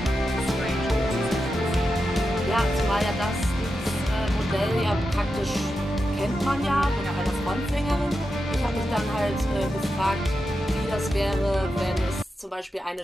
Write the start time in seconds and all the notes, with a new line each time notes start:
0.05 C2 C3 G3 C4 E4 G4, kick, closed hi-hat
0.26 C2 G3 C4 E4, closed hi-hat
0.37 G4 A#4
0.47 C2 C3 G3 C4 E4 A4, snare, closed hi-hat, tambourine
0.67 C2 C3 G3 C4 E4 G4, closed hi-hat
0.89 C2 C3 G3 C4 E4 A4, kick, closed hi-hat
1.10 A#2 C3 G3 C4 E4 G4, closed hi-hat
1.31 C2 C3 G3 C4 E4, snare, closed hi-hat, tambourine
1.46 G4 A#4
1.52 E2 G3 C4 E4 F4 A4, closed hi-hat
1.73 F1 F3 A3 C4 F4, kick, closed hi-hat
1.94 F1 A3 C4 F4, closed hi-hat
2.15 F1 F3 A3 C4 F4 G4, kick, snare, closed hi-hat, tambourine
2.36 F1 F3 A3 C4 F4, closed hi-hat
2.41 C5
2.58 C2 F3 A3 C4 F4 D5, kick, closed hi-hat
2.79 F3 A3 C4 F4 C5, kick, closed hi-hat
3.00 F1 F3 A3 C4 F4, snare, closed hi-hat, tambourine
3.21 F1 A3 C4 F4, closed hi-hat
3.41 F1 F2 C3 F3, kick, closed hi-hat
3.64 F2 C3 F3, closed hi-hat
3.85 F1 F2 C3 F3, snare, closed hi-hat, tambourine
4.06 F1 F2 C3 F3, kick, closed hi-hat
4.27 F1 F2 C3 F3, kick, snare
4.40 snare
4.49 F1 F2 C3 F3 G4, high tom
4.60 high tom
4.70 F1 F2 C3 F3 F4, mid tom
4.81 E4, mid tom
4.91 A1 F2 C3 F3, floor tom
5.02 floor tom
5.12 G1 G2 D3 G3 D4, kick, closed hi-hat
5.24 C4
5.34 G1, closed hi-hat
5.55 D2 D4, snare, closed hi-hat, tambourine
5.76 G1, closed hi-hat
5.98 G1 D4, kick, closed hi-hat
6.19 C2, closed hi-hat
6.31 F4
6.40 G1, snare, closed hi-hat, tambourine
6.62 G1 G4, closed hi-hat
6.82 G1 G2 D3 G3 A#4, kick, closed hi-hat
7.04 G1, closed hi-hat
7.26 D2, kick, snare, closed hi-hat, tambourine
7.47 G1, closed hi-hat
7.69 G1, kick, closed hi-hat
7.90 C2 F4, kick, closed hi-hat
8.11 G1 E4, snare, closed hi-hat, tambourine
8.23 D4
8.32 F1 D3 A3 D4, closed hi-hat
8.53 F1 C4, kick, closed hi-hat
8.65 A#3
8.75 F1, closed hi-hat
8.97 C2 C4, snare, closed hi-hat, tambourine
9.18 F1 C4, closed hi-hat
9.40 F1, kick, closed hi-hat
9.61 A#1, closed hi-hat
9.71 D4
9.83 F1, snare, closed hi-hat, tambourine
10.03 F1 D3 A3 F4, closed hi-hat
10.07 D4
10.25 F1 A4, kick, closed hi-hat
10.47 F1, closed hi-hat
10.68 C2, kick, snare, closed hi-hat, tambourine
10.89 F1, closed hi-hat
11.11 F1, kick, closed hi-hat
11.32 A#1 A4, kick, closed hi-hat
11.54 F1 G4, kick
11.65 F4
11.76 F#1, snare
11.86 floor tom
11.96 G1 G2 D3 G3 E4, kick, closed hi-hat
12.09 D4
12.18 G1, closed hi-hat